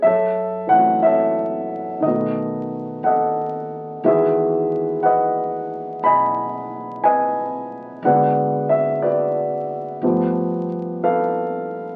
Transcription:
0.02 2.00 F#2 medium
0.02 0.72 E5 medium
0.07 1.05 A4 medium
0.07 1.05 C#5 medium
0.67 2.02 E3 soft
0.67 2.02 A3 soft
0.67 1.00 F#5 medium
0.74 2.05 C#4 soft
0.74 2.04 F#4 soft
1.02 2.01 A4 medium
1.02 2.01 C#5 soft
1.02 2.06 E5 medium
2.00 3.00 B1 medium
2.00 4.02 D#3 soft
2.00 4.04 A3 soft
2.00 2.99 D#5 medium
2.06 4.06 B3 soft
2.06 2.10 F#4 soft
2.06 3.05 A4 soft
2.11 4.04 F#4 soft
3.03 3.99 D#2 medium
3.03 4.01 A4 soft
3.03 4.01 D#5 soft
3.03 4.07 F#5 medium
4.04 5.99 E2 medium
4.04 8.04 D#3 soft
4.04 8.03 E3 soft
4.04 8.03 G#3 soft
4.04 8.04 F#4 medium
4.04 5.04 B4 soft
4.04 5.08 E5 medium
4.08 6.01 G#4 medium
5.03 7.00 B4 soft
5.03 6.04 D#5 medium
5.03 5.99 F#5 medium
6.03 7.99 B1 medium
6.03 7.04 D#5 soft
6.03 7.02 G#5 soft
6.03 7.06 B5 medium
7.04 8.00 B4 soft
7.04 8.00 D#5 medium
7.04 8.06 G#5 medium
8.02 9.98 G#1 medium
8.02 10.03 D3 soft
8.02 10.03 G#3 soft
8.02 10.02 B3 soft
8.02 9.02 F#4 soft
8.02 9.01 D5 soft
8.02 8.67 F#5 medium
8.07 9.02 B4 soft
8.69 9.03 E5 medium
9.02 9.99 F#4 soft
9.02 10.65 B4 soft
9.02 10.65 D5 medium
10.02 11.95 G1 medium
10.02 11.95 F3 soft
10.02 11.95 A3 soft
10.02 11.95 B3 soft
10.02 11.95 G4 soft
11.04 11.95 A4 soft
11.04 11.95 B4 soft
11.04 11.95 F5 medium

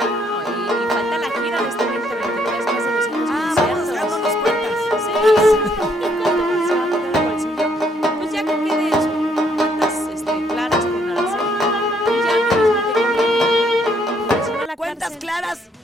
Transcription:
0.00 0.37 A#3 medium
0.00 0.37 F4 medium
0.00 0.47 G#4 medium
0.45 0.64 A#3 medium
0.45 0.64 F4 medium
0.45 0.72 G#4 medium
0.68 0.86 A#3 medium
0.68 0.87 F4 medium
0.68 1.29 A#4 medium
0.90 1.26 A#3 medium
0.90 1.27 F4 medium
1.30 1.39 C#5 medium
1.35 1.53 A#3 medium
1.35 1.53 F4 medium
1.35 1.61 A#4 medium
1.57 1.75 A#3 medium
1.57 1.76 F4 medium
1.57 1.81 G#4 medium
1.79 2.15 A#3 medium
1.79 2.16 F4 medium
1.79 1.89 A#4 medium
1.88 1.96 C#5 medium
1.95 2.05 A#4 medium
2.04 2.14 C#5 medium
2.12 2.22 A#4 medium
2.20 2.41 A#3 medium
2.20 2.30 C#5 medium
2.24 2.42 F4 medium
2.24 2.39 A#4 medium
2.37 2.46 C#5 medium
2.44 2.64 A#3 medium
2.44 2.65 F4 medium
2.44 2.53 A#4 medium
2.51 2.60 C#5 medium
2.59 2.69 A#4 medium
2.67 3.03 A#3 medium
2.67 3.04 F4 medium
2.67 2.79 C#5 medium
2.77 3.12 A#4 medium
3.12 3.49 A#3 medium
3.12 3.57 D#4 medium
3.12 3.49 F4 medium
3.56 3.93 G#3 loud
3.56 3.94 D#4 loud
3.56 4.02 F4 medium
3.56 frame drum medium
4.01 4.20 G#3 medium
4.01 4.20 D#4 medium
4.01 4.46 G#4 medium
4.01 frame drum soft
4.23 4.42 G#3 medium
4.23 4.43 D#4 medium
4.45 4.82 G#3 medium
4.45 4.83 D#4 medium
4.45 4.68 A#4 medium
4.45 frame drum medium
4.69 4.93 A#4 medium
4.91 5.09 G#3 medium
4.91 5.10 D#4 medium
4.91 5.82 G#4 loud
4.91 frame drum soft
5.13 5.31 G#3 medium
5.13 5.32 D#4 medium
5.36 5.71 G#3 medium
5.36 5.72 D#4 medium
5.36 frame drum medium
5.80 5.98 G#3 medium
5.80 5.99 D#4 medium
5.80 7.17 F4 loud
6.03 6.21 G#3 medium
6.03 6.22 D#4 medium
6.03 frame drum soft
6.25 6.61 G#3 medium
6.25 6.62 D#4 medium
6.25 frame drum medium
6.69 6.87 G#3 medium
6.69 6.88 D#4 medium
6.92 7.10 G#3 medium
6.92 7.11 D#4 medium
7.14 7.50 G#3 medium
7.14 7.51 D#4 loud
7.14 7.60 D#4 medium
7.14 frame drum medium
7.58 7.76 G#3 medium
7.58 7.77 D#4 medium
7.58 10.24 D#4 medium
7.58 frame drum soft
7.80 7.99 G#3 medium
7.80 7.99 D#4 medium
8.03 8.39 G#3 medium
8.03 8.40 D#4 medium
8.03 frame drum soft
8.47 8.66 G#3 medium
8.47 8.66 D#4 medium
8.47 frame drum soft
8.70 8.88 G#3 medium
8.70 8.89 D#4 medium
8.92 9.28 G#3 loud
8.92 9.29 D#4 loud
8.92 frame drum medium
9.36 9.55 G#3 medium
9.36 9.56 D#4 medium
9.58 9.77 G#3 medium
9.58 9.78 D#4 loud
9.58 frame drum soft
9.82 10.18 G#3 loud
9.82 10.19 D#4 loud
9.82 frame drum soft
10.27 10.45 G#3 medium
10.27 10.46 D#4 medium
10.27 10.74 D#4 medium
10.50 10.68 G#3 medium
10.50 10.68 D#4 medium
10.72 11.08 A#3 loud
10.72 11.20 F4 medium
10.72 11.08 F4 loud
10.72 frame drum medium
11.16 11.34 A#3 medium
11.16 11.35 F4 medium
11.16 12.08 G#4 medium
11.16 frame drum soft
11.39 11.57 A#3 medium
11.39 11.58 F4 medium
11.60 11.97 A#3 loud
11.60 11.98 F4 loud
11.60 frame drum soft
12.06 12.24 A#3 medium
12.06 12.25 F4 medium
12.06 12.52 A#4 medium
12.06 frame drum soft
12.28 12.46 A#3 medium
12.28 12.47 F4 medium
12.50 12.86 A#3 loud
12.50 12.87 F4 loud
12.50 12.97 G#4 loud
12.50 frame drum medium
12.95 13.13 A#3 medium
12.95 13.14 F4 medium
12.95 13.17 A#4 medium
13.18 13.36 A#3 medium
13.18 13.36 F4 medium
13.18 13.88 A#4 loud
13.18 frame drum soft
13.40 13.76 A#3 medium
13.40 13.77 F4 medium
13.40 frame drum medium
13.84 14.03 A#3 medium
13.84 14.03 F4 medium
13.84 14.32 G#4 medium
14.07 14.25 A#3 medium
14.07 14.26 F4 medium
14.29 14.65 C#3 loud
14.29 14.65 G#3 loud
14.29 14.39 A#4 medium
14.29 frame drum medium
14.37 14.47 C#5 medium
14.46 14.55 A#4 medium
14.54 14.63 C#5 medium
14.61 14.65 A#4 medium

